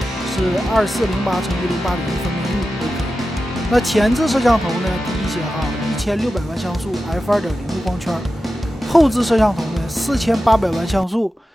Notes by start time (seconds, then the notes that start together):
0.00 C2 C3 G3 C4 E4, kick, crash
0.18 C2 C3 G3 C4, snare
0.38 C2 C3 G3 C4, kick, ride
0.56 C2 C3 G3 C4, snare
0.66 kick
0.75 C2 C3 G3 C4, kick, ride
0.94 C2 C3 G3 C4, snare
1.04 kick
1.12 C2 C3 G3 C4, kick, ride
1.31 C2 C3 G3 C4, snare
1.50 C2 C3 G3 C4 E4, kick, ride
1.68 C2 C3 G3 C4, snare
1.87 C2 C3 G3 C4, kick, ride
2.06 C2 C3 G3 C4, snare
2.16 kick
2.25 C2 C3 G3 C4, kick, ride
2.42 C2 C3 G3 C4, snare
2.53 kick
2.62 C2 C3 G3 C4, kick, ride
2.80 F1 F2 C3 F3 A3 C4 F4, snare
2.99 F1 F2 C3 F3, kick, ride
3.18 F1 F2 C3 F3, snare
3.36 F1 F2 C3 F3, kick, ride
3.55 F1 F2 C3 F3, snare
3.65 kick
3.73 F1 F2 C3 F3, kick, ride
3.92 F1 F2 C3 F3, snare
4.03 kick
4.11 F1 F2 C3 F3, kick, ride
4.29 F1 F2 C3 F3, snare
4.49 D2 D3 A3 D4 F#4, kick, ride
4.66 D2 D3 A3 D4, snare
4.86 D2 D3 A3 D4, kick, ride
5.04 D2 D3 A3 D4, snare
5.15 kick
5.23 D2 D3 A3 D4, kick, snare
5.42 D2 D3 A3 D4
5.62 D2 D3 A3 D4, kick, snare
5.80 D2 D3 A3 D4, snare
5.99 G1, kick, open hi-hat
6.19 snare
6.37 G1, kick, open hi-hat
6.55 G1, snare
6.74 G1, kick, open hi-hat
6.94 E1, snare
7.12 G1, kick, open hi-hat
7.33 snare
7.50 G1, kick, open hi-hat
7.69 snare
7.86 G1, kick, open hi-hat
8.06 G1, snare
8.25 G1, kick, open hi-hat
8.43 E1, snare
8.62 G1, kick, open hi-hat
8.81 D2, snare
9.00 D2, kick, open hi-hat
9.20 snare
9.38 D2, kick, open hi-hat
9.57 D2, snare
9.76 D2, kick, open hi-hat
9.95 C2, snare
10.14 E2, kick, open hi-hat
10.34 snare
10.52 F1, kick, open hi-hat
10.73 snare
10.90 F1, kick, open hi-hat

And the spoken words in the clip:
是二四零八乘一零八零的分辨率，OK。那前置摄像头呢低一些哈，一千六百万像素 f 二点零的光圈。后置摄像头呢四千八百万像素